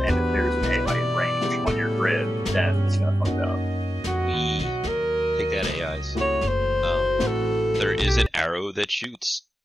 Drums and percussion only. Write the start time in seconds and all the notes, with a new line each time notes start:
0.08 brush sweep, snare
0.62 snare
0.87 snare, hi-hat pedal
1.41 snare
1.66 brush sweep, snare
2.45 snare, hi-hat pedal
3.25 brush sweep, snare
4.04 snare, hi-hat pedal
4.59 snare
4.83 brush sweep, snare
5.63 snare, hi-hat pedal
6.17 snare
6.41 brush sweep, snare
7.20 snare, hi-hat pedal
7.74 snare
7.98 brush sweep, snare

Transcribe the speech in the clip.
And if there's an AI in range on your grid, then it's gonna fuck it up. We take that AIs. Um, there is an arrow that shoots